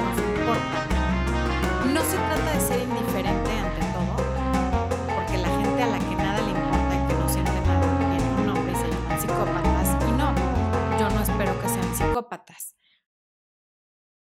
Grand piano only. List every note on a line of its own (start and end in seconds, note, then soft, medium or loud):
0.00 0.29 A#3 medium
0.00 0.30 A#4 medium
0.00 0.30 A#5 medium
0.37 0.51 D#3 medium
0.37 0.52 D#4 medium
0.37 0.52 D#5 medium
0.54 0.69 C3 medium
0.54 0.70 C4 medium
0.54 0.70 C5 medium
0.72 0.87 D#3 medium
0.72 0.88 D#4 medium
0.72 0.88 D#5 medium
0.90 1.20 A3 medium
0.90 1.21 A4 medium
0.90 1.21 A5 medium
1.26 1.56 A#2 medium
1.26 1.57 A#3 medium
1.26 1.57 A#4 medium
1.63 1.93 F#3 medium
1.63 1.94 F#4 medium
1.63 1.94 F#5 medium
2.00 2.15 C3 medium
2.00 2.15 C4 medium
2.00 2.15 C5 medium
2.17 2.47 A3 medium
2.17 2.48 A4 medium
2.17 2.48 A5 medium
2.54 2.69 C#3 medium
2.54 2.69 C#4 medium
2.54 2.69 C#5 medium
2.90 3.20 A#3 medium
2.90 3.21 A#4 medium
2.90 3.21 A#5 medium
3.27 3.42 D#3 medium
3.27 3.42 D#4 medium
3.27 3.42 D#5 medium
3.44 3.60 C3 medium
3.44 3.60 C4 medium
3.44 3.60 C5 medium
3.63 3.78 D#3 medium
3.63 3.78 D#4 medium
3.63 3.78 D#5 medium
3.81 4.11 A3 medium
3.81 4.12 A4 medium
3.81 4.12 A5 medium
4.18 4.48 C3 medium
4.18 4.48 C4 medium
4.18 4.48 C5 medium
4.55 4.85 F#3 medium
4.55 4.85 F#4 medium
4.55 4.85 F#5 medium
4.91 5.06 C3 medium
4.91 5.06 C4 medium
4.91 5.06 C5 medium
5.10 5.39 A3 medium
5.10 5.40 A4 medium
5.10 5.40 A5 medium
5.46 5.76 C#3 medium
5.46 5.76 C#4 medium
5.46 5.76 C#5 medium
5.82 6.12 A#3 medium
5.82 6.12 A#4 medium
5.82 6.12 A#5 medium
6.19 6.34 D#3 medium
6.19 6.34 D#4 medium
6.19 6.34 D#5 medium
6.37 6.52 C3 medium
6.37 6.52 C4 medium
6.37 6.52 C5 medium
6.55 6.70 D#3 medium
6.55 6.70 D#4 medium
6.55 6.70 D#5 medium
6.73 7.03 A3 medium
6.73 7.03 A4 medium
6.73 7.04 A5 medium
7.09 7.39 C3 medium
7.09 7.39 C4 medium
7.09 7.39 C5 medium
7.45 7.75 F#3 medium
7.45 7.76 F#4 medium
7.45 7.76 F#5 medium
7.81 7.97 C3 medium
7.81 7.97 C4 medium
7.81 7.97 C5 medium
8.00 8.30 A3 medium
8.00 8.30 A4 medium
8.00 8.30 A5 medium
8.37 8.67 C#3 medium
8.37 8.67 D#4 medium
8.37 8.67 C5 medium
8.73 9.03 A#3 medium
8.73 9.04 A#4 medium
8.73 9.04 A#5 medium
9.10 9.25 D#3 medium
9.10 9.25 D#4 medium
9.10 9.25 D#5 medium
9.28 9.43 C3 medium
9.28 9.43 C4 medium
9.28 9.43 C5 medium
9.46 9.61 D#3 medium
9.46 9.61 D#4 medium
9.46 9.61 D#5 medium
9.64 9.94 A3 medium
9.64 9.94 A4 medium
9.64 9.94 A5 medium
10.01 10.30 C3 medium
10.01 10.31 C4 medium
10.01 10.31 C5 medium
10.36 10.66 F#3 medium
10.36 10.67 F#4 medium
10.36 10.67 F#5 medium
10.73 10.88 C3 medium
10.73 10.88 C4 medium
10.73 10.89 C5 medium
10.91 11.21 A3 medium
10.91 11.21 A4 medium
10.91 11.22 A5 medium
11.28 11.58 C#3 medium
11.28 11.58 C#4 medium
11.28 11.58 C#5 medium
11.65 11.94 A#3 medium
11.65 11.94 A#4 medium
11.65 11.95 A#5 medium
12.01 12.14 D#3 medium
12.01 12.14 D#4 medium
12.01 12.14 D#5 medium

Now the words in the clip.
nos importan. No se trata de ser indiferente ante todo, porque la gente a la que nada le importa y que no siente nada tiene un nombre y se llaman psicópatas, y no, yo no espero que sean psicópatas.